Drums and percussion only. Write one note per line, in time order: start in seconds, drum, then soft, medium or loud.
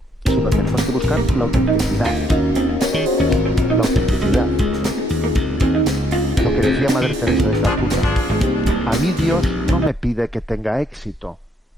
0.26 kick loud
0.26 closed hi-hat loud
0.52 kick medium
0.52 closed hi-hat medium
0.66 snare soft
0.77 snare loud
0.77 closed hi-hat medium
0.77 tambourine medium
1.02 open hi-hat medium
1.29 kick medium
1.29 closed hi-hat medium
1.53 kick medium
1.53 closed hi-hat medium
1.79 snare loud
1.79 closed hi-hat medium
1.79 tambourine medium
1.93 snare soft
2.04 open hi-hat medium
2.30 kick loud
2.30 closed hi-hat loud
2.55 closed hi-hat medium
2.81 snare loud
2.81 closed hi-hat medium
2.81 tambourine medium
3.06 open hi-hat medium
3.32 kick medium
3.32 closed hi-hat medium
3.57 kick medium
3.57 closed hi-hat medium
3.83 snare loud
3.83 closed hi-hat loud
3.83 tambourine medium
3.96 kick medium
4.08 kick medium
4.08 open hi-hat medium
4.34 kick loud
4.34 closed hi-hat loud
4.59 kick medium
4.59 closed hi-hat medium
4.73 snare soft
4.84 snare loud
4.84 closed hi-hat medium
4.84 tambourine medium
5.09 open hi-hat medium
5.35 kick medium
5.35 closed hi-hat medium
5.60 kick medium
5.60 closed hi-hat medium
5.86 snare loud
5.86 closed hi-hat medium
5.86 tambourine medium
6.11 open hi-hat medium
6.37 kick loud
6.37 closed hi-hat loud
6.63 closed hi-hat medium
6.88 snare loud
6.88 closed hi-hat medium
6.88 tambourine medium
7.13 open hi-hat medium
7.40 kick medium
7.40 closed hi-hat medium
7.54 snare soft
7.64 kick medium
7.64 closed hi-hat medium
7.90 snare loud
7.90 closed hi-hat medium
7.90 tambourine medium
8.03 kick medium
8.03 snare soft
8.16 kick medium
8.16 open hi-hat medium
8.41 kick loud
8.41 closed hi-hat loud
8.66 kick medium
8.66 closed hi-hat medium
8.92 snare loud
8.92 closed hi-hat loud
8.92 tambourine medium
9.17 open hi-hat medium
9.43 kick medium
9.43 closed hi-hat medium
9.68 kick medium
9.68 closed hi-hat medium